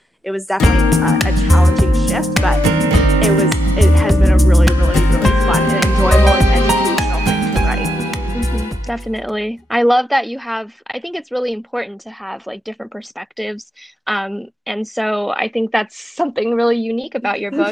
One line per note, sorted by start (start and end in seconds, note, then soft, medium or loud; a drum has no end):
0.60 0.72 C2 loud
0.60 2.60 D#3 medium
0.60 3.85 A#3 medium
0.60 2.61 C4 medium
0.60 2.62 D4 medium
0.60 kick loud
0.64 2.63 A#4 medium
0.64 shaker soft
0.79 shaker soft
0.92 low conga medium
0.92 shaker medium
1.07 high conga medium
1.07 shaker soft
1.21 finger snap loud
1.21 kick medium
1.21 shaker soft
1.36 low conga medium
1.36 shaker soft
1.50 1.68 D#2 loud
1.50 4.50 C4 medium
1.50 high conga medium
1.50 shaker medium
1.65 shaker soft
1.78 1.88 C2 loud
1.78 kick loud
1.78 shaker soft
1.94 high conga medium
1.94 shaker soft
2.08 low conga medium
2.08 shaker medium
2.23 shaker soft
2.36 3.00 D4 medium
2.36 finger snap loud
2.36 kick medium
2.36 high conga medium
2.36 shaker soft
2.52 shaker soft
2.64 2.89 D#3 medium
2.64 2.90 C4 medium
2.64 2.91 D4 medium
2.64 2.91 A#4 medium
2.64 low conga medium
2.64 shaker medium
2.80 high conga medium
2.80 shaker soft
2.91 3.03 C2 medium
2.91 4.91 D#3 medium
2.91 4.92 C4 medium
2.91 3.86 D#4 medium
2.91 4.93 D5 medium
2.91 kick loud
2.95 4.94 A#4 medium
2.95 shaker soft
3.10 shaker soft
3.23 low conga medium
3.23 shaker medium
3.38 high conga medium
3.38 shaker soft
3.52 finger snap loud
3.52 kick loud
3.52 shaker soft
3.66 low conga medium
3.66 shaker soft
3.80 3.99 D#2 loud
3.80 6.60 D4 medium
3.80 shaker medium
3.97 shaker soft
4.09 4.88 C2 loud
4.09 kick loud
4.09 shaker soft
4.24 high conga medium
4.24 shaker soft
4.39 shaker medium
4.54 shaker soft
4.67 6.11 C4 medium
4.67 finger snap loud
4.67 kick loud
4.67 high conga medium
4.67 shaker soft
4.83 shaker soft
4.94 5.14 G1 medium
4.94 5.20 D#3 medium
4.94 5.21 C4 medium
4.94 5.21 D4 medium
4.94 5.22 A#4 medium
4.94 low conga medium
4.94 shaker medium
5.11 high conga medium
5.11 shaker soft
5.22 5.34 G#1 medium
5.22 7.22 G#3 medium
5.22 7.53 G#3 medium
5.22 8.46 A#3 medium
5.22 7.23 C4 medium
5.22 7.53 C4 medium
5.22 7.53 G4 medium
5.22 6.14 C5 medium
5.22 kick loud
5.26 7.24 G4 medium
5.26 7.25 A#4 medium
5.26 shaker soft
5.41 shaker soft
5.54 low conga medium
5.54 shaker medium
5.67 high conga medium
5.67 shaker soft
5.82 finger snap loud
5.82 kick medium
5.82 shaker soft
5.98 low conga medium
5.98 shaker soft
6.11 6.30 C2 loud
6.11 9.11 C4 medium
6.11 6.27 D#5 medium
6.11 shaker medium
6.27 6.71 G5 loud
6.27 shaker soft
6.40 6.50 G#1 loud
6.40 kick loud
6.40 shaker soft
6.55 high conga medium
6.55 shaker soft
6.69 6.96 A#5 loud
6.69 low conga medium
6.69 shaker medium
6.85 shaker soft
6.98 9.68 D#4 medium
6.98 7.28 G#5 loud
6.98 finger snap loud
6.98 kick loud
6.98 high conga medium
6.98 shaker soft
7.14 shaker soft
7.26 7.52 G#3 medium
7.26 7.52 C4 medium
7.26 7.53 G4 medium
7.26 7.53 A#4 loud
7.26 7.54 G5 medium
7.26 low conga medium
7.26 shaker medium
7.41 high conga loud
7.41 shaker soft
7.52 7.65 G1 loud
7.52 9.53 G3 medium
7.52 9.54 B3 medium
7.52 9.84 F4 medium
7.52 9.55 F4 medium
7.52 9.91 G4 medium
7.52 9.84 B4 medium
7.52 9.25 G#5 medium
7.52 kick loud
7.52 shaker soft
7.71 shaker soft
7.85 low conga medium
7.85 shaker medium
7.99 high conga loud
7.99 shaker soft
8.13 finger snap loud
8.13 kick medium
8.13 shaker soft
8.28 low conga medium
8.28 shaker soft
8.42 8.60 B1 loud
8.42 10.94 F4 medium
8.42 high conga medium
8.42 shaker medium
8.58 shaker soft
8.71 9.49 G1 loud
8.71 kick loud
8.71 shaker soft
8.86 high conga medium
8.86 shaker soft
9.00 shaker medium
9.16 shaker soft
9.29 9.57 B4 medium
9.29 finger snap loud
9.29 kick loud
9.29 high conga medium
9.29 shaker soft
9.44 shaker soft
9.56 9.76 D2 medium
9.56 9.82 G3 medium
9.56 9.83 B3 medium
9.56 9.83 F4 medium
9.56 9.84 G#4 loud
9.56 11.62 B4 medium
9.56 low conga medium
9.56 shaker medium
9.72 high conga medium
9.72 shaker soft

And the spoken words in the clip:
it was definitely a, a challenging shift, but it was it has been a really really really fun and enjoyable and educational thing to write. Mm-hmm, definitely. I love that you have, I think it's really important to have like different perspectives. Um, and so I think that's something really unique about your book.